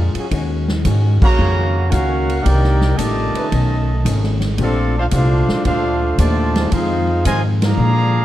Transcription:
Already playing: upright bass F2, hollow-body jazz guitar A#2 G#3 D4 F4, trombone section G#3 D4 F4, trumpet section D4 G#4 A#4 F5
0.15 trombone section F#3 C#4 F4 G#4, muted upright bass stroke, ride
0.31 upright bass D#2, hollow-body jazz guitar D#3 G#3 C#4 F#4, kick, ride
0.68 snare
0.85 upright bass G#2, hollow-body jazz guitar D#3 G#3 C#4 F#4, kick, hi-hat pedal, ride
1.21 trombone section C#3 A#3 F#4, trumpet section F#4 C#5 F5 A#5, muted upright bass stroke, kick, crash
1.38 upright bass F2, hollow-body jazz guitar D#3 G#3 C#4 F#4, trombone section F#3 C#4 F4 G#4
1.90 upright bass C#2, hollow-body jazz guitar D#3 G#3 C#4, trombone section A#3 C#4 F#4, trumpet section C#4 A#4 F5 F#5, kick, hi-hat pedal, ride
1.94 hollow-body jazz guitar F#4
2.29 ride
2.42 upright bass C2, hollow-body jazz guitar C3 D#3, trombone section A#3 D#4 G4, trumpet section D#4 A#4 D5 F5 G5
2.46 hollow-body jazz guitar A#3 D4, kick, ride
2.64 snare
2.81 snare
2.97 upright bass A1, trombone section A#2 D#3 A3, hollow-body jazz guitar C3 D#3 A#3 D4, trumpet section G4 D5 D#5 A5, kick, hi-hat pedal, ride
3.35 trombone section A3 C#4 D#4 B4, muted upright bass stroke, ride
3.51 upright bass B1, hollow-body jazz guitar B2 D#3 A3 C#4, kick, ride
4.05 upright bass G#1, hollow-body jazz guitar B2 D#3 A3 C#4, kick, hi-hat pedal, ride
4.23 snare
4.40 snare, ride
4.57 upright bass A#1, hollow-body jazz guitar A#2 A3 D4 G4, trombone section F3 A3 D4, kick, ride
4.61 trumpet section C4 F4 A4 D5
4.97 trombone section A3 D4 F4, trumpet section D4 A4 C5 F5
5.11 upright bass C2, hollow-body jazz guitar A#2 A3 D4 G4, trombone section A3 D4 F4, trumpet section D4 A4 C5 F5, kick, hi-hat pedal, ride
5.49 muted upright bass stroke, snare
5.64 upright bass D2, hollow-body jazz guitar A#2 A3 D4 G4, trombone section A3 D4 F4, trumpet section D4 A4 C5 F5, kick, ride
6.18 upright bass D#2, hollow-body jazz guitar A#2 A3 D4 G4, trombone section D3 F3 A3, trumpet section F4 C5 D5 A5, kick, hi-hat pedal, ride
6.55 trombone section F3 C4 D#4 G#4, snare, ride
6.71 hollow-body jazz guitar F2 D#3 G#3 C4, upright bass F2, trombone section G#3 C4 F4, trumpet section D#4 G#4 C5 F5, kick, ride
7.25 hollow-body jazz guitar F2 D#3 G#3 C4, upright bass G#2, trombone section C3 D#3 G#3, trumpet section F4 C5 D#5 G#5, kick, hi-hat pedal, ride
7.62 trombone section D3 F3 A#3, trumpet section G#4 D5 F5 A#5, snare, ride
7.77 upright bass A#2, hollow-body jazz guitar A#2 F3 G#3
7.82 hollow-body jazz guitar D4

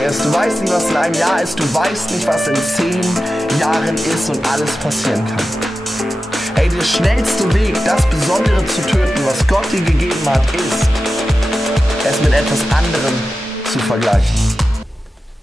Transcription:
Already playing: detuned saw bass A1, grand piano A3 C4 E4, analog synth pad A3 A4 C5 E5, riser
0.09 closed hi-hat, maracas
0.19 detuned saw bass A1, grand piano A3 C4 E4, open hi-hat
0.32 detuned saw bass A1, flute C5, snare, closed hi-hat, maracas
0.43 maracas
0.56 detuned saw bass A1, closed hi-hat, maracas
0.67 open hi-hat
0.80 flute C5, closed hi-hat, maracas
0.90 snare, maracas
1.03 detuned saw bass G1, closed hi-hat, maracas
1.14 flute D5, open hi-hat
1.27 detuned saw bass A1, grand piano A3 C4 E4, flute D5, snare, closed hi-hat, maracas
1.38 maracas
1.51 detuned saw bass A1, maracas
1.61 snare, open hi-hat
1.74 closed hi-hat, maracas
1.85 snare, maracas
1.97 detuned saw bass A1, closed hi-hat, maracas
2.08 open hi-hat
2.21 detuned saw bass A1, flute D5, closed hi-hat, maracas
2.32 maracas
2.45 closed hi-hat, maracas
2.55 snare, open hi-hat
2.69 closed hi-hat, maracas
2.79 detuned saw bass A1, analog synth pad A5, snare, maracas
2.92 closed hi-hat, maracas
3.03 open hi-hat
3.16 detuned saw bass A1, grand piano A3 C4 E4, closed hi-hat, maracas
3.26 maracas
3.39 maracas
3.50 detuned saw bass A1, snare, open hi-hat
3.63 closed hi-hat, maracas
3.73 snare, maracas
3.87 closed hi-hat, maracas
3.97 detuned saw bass A1, open hi-hat
4.10 detuned saw bass A1, snare, closed hi-hat, maracas
4.20 maracas
4.34 detuned saw bass A1, closed hi-hat, maracas
4.44 snare, open hi-hat
4.58 closed hi-hat, maracas
4.68 snare, maracas
4.81 detuned saw bass G1, closed hi-hat, maracas
4.92 open hi-hat
5.05 detuned saw bass A1, grand piano A3 C4 E4, snare, closed hi-hat, maracas
5.15 maracas
5.28 detuned saw bass A1, maracas
5.39 snare, open hi-hat
5.52 detuned saw bass C2, closed hi-hat, maracas
5.62 snare, maracas
5.76 closed hi-hat, maracas
5.86 detuned saw bass A1, open hi-hat
5.99 grand piano A3 C4 G4, closed hi-hat, maracas
6.10 maracas
6.23 closed hi-hat, maracas
6.33 snare, open hi-hat
6.46 closed hi-hat, maracas
6.57 detuned saw bass A1, analog synth pad E5, kick, snare, maracas
6.70 closed hi-hat, maracas
6.81 snare, open hi-hat
6.94 detuned saw bass A1, grand piano A3 C4 E4, closed hi-hat, maracas
7.04 kick, snare, maracas
7.18 maracas
7.28 detuned saw bass A1, snare, open hi-hat
7.41 closed hi-hat, maracas
7.51 kick, snare, maracas
7.65 closed hi-hat, maracas
7.75 detuned saw bass A1, grand piano A3 C4 E4, snare, open hi-hat
7.88 detuned saw bass A1, flute C5, closed hi-hat, maracas
7.98 kick, snare, maracas
8.11 detuned saw bass A1, closed hi-hat, maracas
8.22 snare, open hi-hat
8.35 flute C5, closed hi-hat, maracas
8.46 kick, snare, maracas
8.59 detuned saw bass G1, closed hi-hat, maracas
8.70 snare, open hi-hat
8.83 detuned saw bass A1, grand piano A3 C4 E4, closed hi-hat, maracas
8.93 flute D5, kick, snare, maracas
9.06 detuned saw bass A1, maracas
9.17 snare, open hi-hat
9.30 closed hi-hat, maracas
9.40 kick, snare, maracas
9.54 detuned saw bass A1, closed hi-hat, maracas
9.64 snare, open hi-hat
9.77 detuned saw bass A1, closed hi-hat, maracas
9.87 kick, snare, maracas
10.01 closed hi-hat, maracas
10.11 snare, open hi-hat
10.24 closed hi-hat, maracas
10.35 detuned saw bass A1, analog synth pad D5, kick, snare, maracas
10.47 snare, closed hi-hat, maracas
10.59 snare, open hi-hat
10.72 detuned saw bass A1, grand piano A3 C4 E4, snare, closed hi-hat, maracas
10.82 kick, snare, maracas
10.95 snare, maracas
11.06 detuned saw bass A1, snare, open hi-hat
11.18 snare, closed hi-hat, maracas
11.29 kick, snare, maracas
11.43 snare, closed hi-hat, maracas
11.53 detuned saw bass A1, grand piano A3 C4 E4, snare, open hi-hat
11.66 detuned saw bass A1, snare, closed hi-hat, maracas
11.76 kick, snare, maracas
11.90 detuned saw bass A1, snare, closed hi-hat, maracas
12.00 snare, open hi-hat
12.13 snare, closed hi-hat, maracas
12.24 kick, snare, maracas
12.37 snare, closed hi-hat, maracas
12.48 snare, open hi-hat
12.61 snare, maracas
12.71 kick, snare, maracas
12.84 detuned saw bass A1, snare, closed hi-hat, maracas
12.95 snare, open hi-hat
13.08 detuned saw bass G1, snare, closed hi-hat, maracas
13.19 swell
13.66 snare
13.79 snare
14.03 snare
14.13 detuned saw bass A1, analog synth pad A3 A4 C5 E5, kick, crash, maracas
14.26 closed hi-hat, maracas
14.37 open hi-hat
14.50 closed hi-hat, maracas
14.60 kick, clap, maracas
14.74 maracas

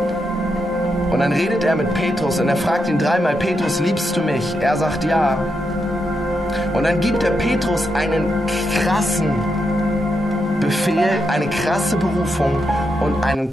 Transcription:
Already playing: analog synth bass F1, analog synth pad F3 G3 A3 C5, harmonium F3 C4, synth texture F4 F5, felt piano C5
3.41 analog synth bass G#1, analog synth pad D#3
3.61 analog synth pad G#3
7.14 felt piano A#4
10.86 analog synth bass C#2
10.97 felt piano F5
11.39 analog synth pad C#6
12.08 analog synth pad F4
12.68 felt piano G#5

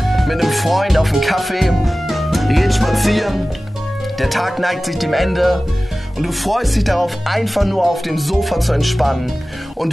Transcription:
Already playing: upright bass G#1, twelve-string acoustic guitar F#4, analog synth lead F#5
0.18 upright bass G#2, kick, snare, closed hi-hat, shaker
0.41 twelve-string acoustic guitar G#4, analog synth lead G#5, snare, closed hi-hat
0.66 twelve-string acoustic guitar C#4, snare, closed hi-hat, shaker
0.90 upright bass G#2, twelve-string acoustic guitar F#4, kick, closed hi-hat
1.13 twelve-string acoustic guitar G#4, analog synth lead F5, closed hi-hat, shaker
1.37 twelve-string acoustic guitar F#4, analog synth lead F#5, closed hi-hat
1.61 upright bass G#1, twelve-string acoustic guitar F4, kick, closed hi-hat, shaker
1.84 upright bass D#2, analog synth lead F5, snare
2.09 twelve-string acoustic guitar D#4, analog synth lead D#5, snare
2.32 upright bass G#1, twelve-string acoustic guitar C#4, analog synth lead F#5, snare, shaker
2.56 upright bass G#1, twelve-string acoustic guitar C#4, kick, snare
2.69 snare
2.80 twelve-string acoustic guitar F#4, analog synth lead G#5, snare, shaker
2.93 snare
3.04 twelve-string acoustic guitar D#4, analog synth lead D#5, snare, shaker
3.16 snare
3.28 upright bass G#1, twelve-string acoustic guitar C#4
3.51 upright bass G#2, twelve-string acoustic guitar C#4
3.75 twelve-string acoustic guitar D#4, analog synth lead C#5
4.00 twelve-string acoustic guitar C4
4.23 upright bass G#2, twelve-string acoustic guitar C#4, analog synth lead A#4
4.48 twelve-string acoustic guitar F#4, analog synth lead C5
4.71 twelve-string acoustic guitar F#4, analog synth lead C#5
4.95 upright bass F#1, twelve-string acoustic guitar F4, analog synth lead A#4
5.20 upright bass C#2
5.43 twelve-string acoustic guitar F#4
5.67 upright bass F#1, twelve-string acoustic guitar F#4
5.91 upright bass F#1, twelve-string acoustic guitar D#4
6.16 twelve-string acoustic guitar C#4
6.64 upright bass G#1, twelve-string acoustic guitar C#4
6.88 upright bass G#2, twelve-string acoustic guitar C#4
7.12 twelve-string acoustic guitar D#4
7.36 twelve-string acoustic guitar C4
7.60 upright bass G#2, twelve-string acoustic guitar C#4
7.84 twelve-string acoustic guitar F#4
8.08 twelve-string acoustic guitar F#4
8.33 upright bass D#2, twelve-string acoustic guitar F4
8.57 upright bass A#1
8.80 twelve-string acoustic guitar F#4
9.05 upright bass D#2, twelve-string acoustic guitar F#4
9.28 upright bass D#2, twelve-string acoustic guitar D#4
9.53 twelve-string acoustic guitar C#4

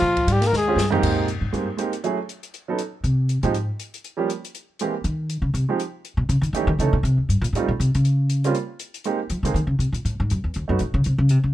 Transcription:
Already playing: alto saxophone F3, trumpet F4
0.02 upright bass A#2
0.17 kick, ride
0.27 upright bass G#2, alto saxophone G3, hi-hat pedal, ride
0.32 trumpet G4
0.41 alto saxophone A#3, snare, ride
0.47 trumpet A#4
0.53 upright bass D#2, alto saxophone G#3, snare
0.57 trumpet G#4
0.67 grand piano C4 C#4 F4 G4
0.76 upright bass G2, snare, hi-hat pedal
0.91 grand piano G#2 A#3 C4 D#4 G4, floor tom
1.03 upright bass A#2, kick, crash
1.28 closed hi-hat
1.41 upright bass G#2
1.53 upright bass G2, grand piano G#3 A#3 C4 D#4 G4, closed hi-hat
1.77 grand piano G#3 A#3 C4 D#4 G4, closed hi-hat
1.93 closed hi-hat
2.04 grand piano F#3 A3 C#4 E4 G#4, closed hi-hat
2.29 closed hi-hat
2.43 closed hi-hat
2.54 closed hi-hat
2.68 grand piano F#3 B3 C#4 D#4 A4
2.78 closed hi-hat
3.04 upright bass C3, closed hi-hat
3.29 closed hi-hat
3.43 upright bass A#2, grand piano F3 G#3 C4 D#4 G4, closed hi-hat
3.54 upright bass G#2, closed hi-hat
3.80 closed hi-hat
3.94 closed hi-hat
4.04 closed hi-hat
4.17 grand piano F3 G3 A#3 C#4 G4
4.30 closed hi-hat
4.45 closed hi-hat
4.55 closed hi-hat
4.79 grand piano E3 G#3 A#3 C4 G4, closed hi-hat
5.04 upright bass D#3, closed hi-hat
5.30 closed hi-hat
5.42 upright bass C#3
5.54 upright bass C3, closed hi-hat
5.69 grand piano F3 G#3 C4 D#4 G4
5.80 closed hi-hat
6.05 closed hi-hat
6.17 upright bass B2
6.29 upright bass C#3, closed hi-hat
6.42 upright bass D#3, closed hi-hat
6.53 upright bass E3, grand piano E3 A3 C#4 D#4 G4, closed hi-hat
6.67 upright bass D#3
6.79 upright bass C#3, grand piano E3 A3 C#4 D#4 A4, closed hi-hat
6.93 upright bass B2
7.03 upright bass C3, closed hi-hat
7.18 upright bass D#2
7.29 upright bass G2, closed hi-hat
7.41 upright bass A#2, closed hi-hat
7.53 upright bass A2, grand piano G3 A3 C4 D#4, closed hi-hat
7.57 grand piano F4
7.68 upright bass A#2
7.80 upright bass C3, closed hi-hat
7.95 upright bass C#3, closed hi-hat
8.05 closed hi-hat
8.30 closed hi-hat
8.44 grand piano G3 A#3 C4 C#4 F4, closed hi-hat
8.55 closed hi-hat
8.79 closed hi-hat
8.94 closed hi-hat
9.04 grand piano G#3 A#3 C4 D#4 G4, closed hi-hat
9.30 upright bass F3, closed hi-hat
9.43 upright bass D3, grand piano G#3 A#3 C4 D#4 G#4, closed hi-hat
9.54 upright bass D#3, closed hi-hat
9.67 upright bass C#3
9.79 upright bass C3, closed hi-hat
9.93 upright bass A#2, closed hi-hat
10.05 upright bass A2, closed hi-hat
10.20 upright bass G#2
10.30 upright bass F#2, closed hi-hat
10.44 upright bass E2
10.54 upright bass D#2, closed hi-hat
10.68 upright bass F#2, grand piano A3 B3 C#4 D#4 F#4
10.79 upright bass A2, closed hi-hat
10.94 upright bass C#3
11.04 upright bass C3, closed hi-hat
11.18 upright bass C#3
11.29 upright bass C3, closed hi-hat
11.44 upright bass C#3

